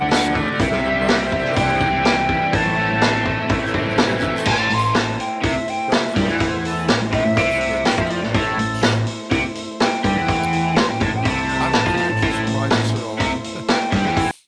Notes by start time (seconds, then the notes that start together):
Already playing: D2 A3 D4 F#4 D5
0.10 D3 F#5, snare, open hi-hat
0.33 A3 D5, kick, low conga
0.59 C2 C3 C4 G4 E5, kick, open hi-hat
0.71 snare, high conga
0.84 G3
0.96 high conga
1.07 C4, snare, open hi-hat
1.31 G3 E5, kick, low conga
1.45 snare
1.55 C2 E3 G5, kick, open hi-hat
1.81 C4, kick
1.92 high conga
2.05 E3, snare, open hi-hat
2.29 G3, kick, low conga
2.53 A1 A2 A4 A5, kick, open hi-hat
2.65 high conga
2.77 A3
2.90 high conga
3.00 C4, snare, open hi-hat
3.26 A3, kick, low conga
3.48 A1 E3, kick, open hi-hat, high conga
3.74 C4, kick
3.87 high conga, low conga
3.98 E3, snare, open hi-hat
4.11 high conga
4.22 A3, kick, low conga
4.45 A1 A2 A3 E4 C5 A5, kick, crash
4.70 A1 A2 C6, open hi-hat
4.94 A1 A2 A5, snare, open hi-hat
5.20 G5, open hi-hat
5.42 C2 C3 E5, kick, open hi-hat
5.68 G5, open hi-hat
5.92 E5, snare, open hi-hat
6.16 G2 G3 D5, kick, snare, open hi-hat
6.28 E2 E3, snare
6.40 C5, kick, open hi-hat
6.65 A4, open hi-hat
6.88 A1 A2, snare, open hi-hat
7.00 A1 A2
7.12 A1 A2 E5, kick, open hi-hat
7.24 A1 A2
7.37 C2 C3, kick, open hi-hat
7.61 open hi-hat
7.85 A1 A2 G5, snare, open hi-hat
7.98 F2 F3 E5, kick
8.10 D5, open hi-hat
8.22 A1 A2, snare
8.34 A1 A2 A4, kick, open hi-hat
8.58 A1 A2, open hi-hat
8.82 A1 A2, snare, open hi-hat
9.07 open hi-hat
9.31 C2 C3, kick, open hi-hat
9.55 open hi-hat
9.80 G5, snare, open hi-hat
10.04 G2 G3 G5, kick, open hi-hat
10.15 E2 E3
10.28 kick, open hi-hat
10.53 open hi-hat
10.75 A1 A2 C6, snare, open hi-hat
10.88 A1 A2 G5
11.00 A1 A2 A5, kick, open hi-hat
11.13 A1 A2 G5
11.23 C2 C3 A5, kick, open hi-hat
11.49 open hi-hat
11.73 A1 A2, snare, open hi-hat
11.85 F2 F3, kick
11.97 snare, open hi-hat
12.10 A1 A2
12.22 A1 A2, kick, open hi-hat
12.47 A1 A2, open hi-hat
12.70 A1 A2, snare, open hi-hat
12.96 open hi-hat
13.19 C2 C3, kick, open hi-hat
13.44 open hi-hat
13.68 G5, snare, open hi-hat
13.92 G2 G3 G5, kick, snare, open hi-hat
14.05 E2 E3, snare
14.17 kick, open hi-hat